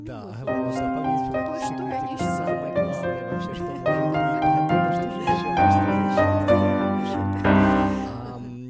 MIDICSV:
0, 0, Header, 1, 2, 480
1, 0, Start_track
1, 0, Key_signature, -3, "minor"
1, 0, Tempo, 579151
1, 395, Time_signature, 6, 3, 24, 8
1, 1829, Tempo, 562324
1, 4709, Tempo, 620476
1, 7021, End_track
2, 0, Start_track
2, 0, Title_t, "Grand piano"
2, 0, Program_c, 0, 0
2, 392, Note_on_c, 0, 75, 67
2, 397, Note_on_c, 0, 67, 34
2, 400, Note_on_c, 0, 60, 33
2, 402, Note_on_c, 0, 48, 46
2, 612, Note_off_c, 0, 75, 0
2, 625, Note_off_c, 0, 60, 0
2, 626, Note_on_c, 0, 77, 62
2, 634, Note_off_c, 0, 48, 0
2, 638, Note_on_c, 0, 60, 45
2, 849, Note_off_c, 0, 77, 0
2, 865, Note_on_c, 0, 79, 65
2, 872, Note_off_c, 0, 60, 0
2, 874, Note_on_c, 0, 48, 42
2, 1110, Note_off_c, 0, 48, 0
2, 1112, Note_off_c, 0, 79, 0
2, 1112, Note_on_c, 0, 75, 66
2, 1121, Note_on_c, 0, 60, 42
2, 1330, Note_off_c, 0, 75, 0
2, 1343, Note_on_c, 0, 80, 62
2, 1351, Note_off_c, 0, 60, 0
2, 1356, Note_on_c, 0, 48, 39
2, 1563, Note_off_c, 0, 80, 0
2, 1580, Note_on_c, 0, 79, 57
2, 1586, Note_off_c, 0, 48, 0
2, 1591, Note_on_c, 0, 60, 40
2, 1797, Note_off_c, 0, 67, 0
2, 1815, Note_off_c, 0, 60, 0
2, 1818, Note_on_c, 0, 77, 71
2, 1822, Note_off_c, 0, 79, 0
2, 1826, Note_on_c, 0, 53, 51
2, 1826, Note_on_c, 0, 65, 35
2, 1827, Note_on_c, 0, 60, 36
2, 2054, Note_off_c, 0, 65, 0
2, 2056, Note_on_c, 0, 75, 64
2, 2062, Note_off_c, 0, 53, 0
2, 2065, Note_off_c, 0, 77, 0
2, 2067, Note_on_c, 0, 65, 46
2, 2298, Note_on_c, 0, 74, 67
2, 2303, Note_off_c, 0, 65, 0
2, 2305, Note_off_c, 0, 75, 0
2, 2309, Note_on_c, 0, 53, 44
2, 2533, Note_on_c, 0, 72, 71
2, 2539, Note_on_c, 0, 65, 48
2, 2544, Note_off_c, 0, 53, 0
2, 2545, Note_off_c, 0, 74, 0
2, 2776, Note_off_c, 0, 65, 0
2, 2777, Note_on_c, 0, 53, 49
2, 2964, Note_off_c, 0, 72, 0
2, 3012, Note_off_c, 0, 53, 0
2, 3018, Note_on_c, 0, 65, 50
2, 3227, Note_off_c, 0, 60, 0
2, 3238, Note_on_c, 0, 75, 84
2, 3251, Note_off_c, 0, 65, 0
2, 3251, Note_on_c, 0, 51, 60
2, 3251, Note_on_c, 0, 60, 44
2, 3252, Note_on_c, 0, 67, 44
2, 3387, Note_off_c, 0, 75, 0
2, 3482, Note_on_c, 0, 77, 84
2, 3485, Note_off_c, 0, 51, 0
2, 3489, Note_on_c, 0, 63, 54
2, 3701, Note_off_c, 0, 77, 0
2, 3718, Note_on_c, 0, 79, 87
2, 3721, Note_off_c, 0, 63, 0
2, 3729, Note_on_c, 0, 51, 55
2, 3932, Note_off_c, 0, 60, 0
2, 3932, Note_off_c, 0, 67, 0
2, 3939, Note_off_c, 0, 79, 0
2, 3951, Note_on_c, 0, 77, 89
2, 3960, Note_on_c, 0, 53, 70
2, 3961, Note_on_c, 0, 65, 53
2, 3962, Note_off_c, 0, 51, 0
2, 3962, Note_on_c, 0, 60, 48
2, 4194, Note_off_c, 0, 65, 0
2, 4201, Note_off_c, 0, 53, 0
2, 4207, Note_on_c, 0, 65, 62
2, 4445, Note_on_c, 0, 80, 107
2, 4449, Note_off_c, 0, 65, 0
2, 4449, Note_off_c, 0, 77, 0
2, 4458, Note_on_c, 0, 53, 61
2, 4671, Note_off_c, 0, 60, 0
2, 4676, Note_off_c, 0, 80, 0
2, 4698, Note_on_c, 0, 79, 106
2, 4701, Note_off_c, 0, 53, 0
2, 4708, Note_on_c, 0, 60, 54
2, 4709, Note_on_c, 0, 63, 54
2, 4710, Note_on_c, 0, 43, 81
2, 4934, Note_off_c, 0, 43, 0
2, 4940, Note_on_c, 0, 55, 73
2, 5167, Note_on_c, 0, 75, 92
2, 5169, Note_off_c, 0, 55, 0
2, 5172, Note_off_c, 0, 79, 0
2, 5176, Note_on_c, 0, 43, 71
2, 5313, Note_off_c, 0, 75, 0
2, 5384, Note_off_c, 0, 60, 0
2, 5385, Note_off_c, 0, 63, 0
2, 5405, Note_off_c, 0, 43, 0
2, 5405, Note_on_c, 0, 74, 96
2, 5414, Note_on_c, 0, 65, 60
2, 5416, Note_on_c, 0, 43, 74
2, 5416, Note_on_c, 0, 59, 57
2, 5652, Note_off_c, 0, 43, 0
2, 5655, Note_on_c, 0, 55, 54
2, 5852, Note_off_c, 0, 74, 0
2, 5901, Note_off_c, 0, 55, 0
2, 5911, Note_on_c, 0, 43, 58
2, 6124, Note_off_c, 0, 65, 0
2, 6125, Note_off_c, 0, 59, 0
2, 6140, Note_off_c, 0, 43, 0
2, 6149, Note_on_c, 0, 36, 95
2, 6151, Note_on_c, 0, 43, 77
2, 6153, Note_on_c, 0, 55, 78
2, 6154, Note_on_c, 0, 60, 75
2, 6154, Note_on_c, 0, 72, 62
2, 6156, Note_on_c, 0, 63, 73
2, 6158, Note_on_c, 0, 67, 79
2, 6419, Note_off_c, 0, 36, 0
2, 6420, Note_off_c, 0, 43, 0
2, 6421, Note_off_c, 0, 55, 0
2, 6421, Note_off_c, 0, 60, 0
2, 6421, Note_off_c, 0, 72, 0
2, 6422, Note_off_c, 0, 63, 0
2, 6423, Note_off_c, 0, 67, 0
2, 7021, End_track
0, 0, End_of_file